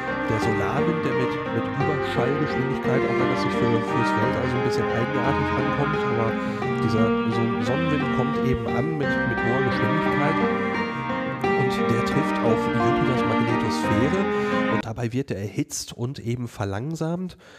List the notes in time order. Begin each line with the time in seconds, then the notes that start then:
Already playing: C2 D#3 C4
0.04 C4 G6
0.10 D4
0.42 C2 G3 G4
0.77 G2 A#3 D4
1.12 D4 A#4
1.29 C2
1.46 C4
1.64 G#1
1.80 G1 F3 G4
2.15 A#3
2.33 F1
2.50 A#3 G4
2.83 C2 G3 A#3 F4
3.18 G1 D4 F4
3.36 F1
3.53 A#3 D4
3.87 C2 G3 D#4 G4
4.01 F6
4.22 F1 G#3 C4
4.41 C4
4.55 G#4
4.74 F1 C4
4.90 C4
5.10 D#4
5.24 F1 G#4
5.59 C2 C4
5.78 D6
5.83 F6
5.93 C4 G#4
6.11 F1
6.29 G#3 C4
6.45 A#1
6.61 C2 G3 A#3 G4
6.98 A#3
7.14 A#1
7.32 G4
7.60 B3
7.66 F2 C4
8.00 C2 A#3 G4
8.18 A#1
8.34 A#3
8.68 C3 G4
9.03 C2 G3 C4 G6
9.07 A#3
9.37 C4 G4
9.54 C2
9.71 C4 D#4
10.06 C2 D4 G4
10.40 G2 A#3 C4
10.63 C7
10.74 D#3 A#3 A#4
10.92 C2
11.09 C4
11.26 C2
11.42 G1 G3 A#3 G4
11.73 A#6
11.77 A#3 C4
11.94 F1
12.12 D#4 G4
12.44 C2 A#3
12.49 D4
12.69 G6
12.80 G1 F4
12.84 D4
12.97 F1
13.14 A#3 D4
13.49 G2 D#4 G4
13.82 F1 G#3 C4
14.03 C4
14.17 G#4
14.35 F1 C4
14.52 C4
14.70 D#4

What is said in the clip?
der Solarwind, der mit, mit Überschallgeschwindigkeit, auch wenn das sich für, fürs Weltall so ein bisschen eigenartig ankommt, aber dieser so Sonnenwind kommt eben an mit, mit hoher Geschwindigkeit und der trifft auf Jupiters Magnetosphäre und dabei wird er erhitzt und eben verlangsamt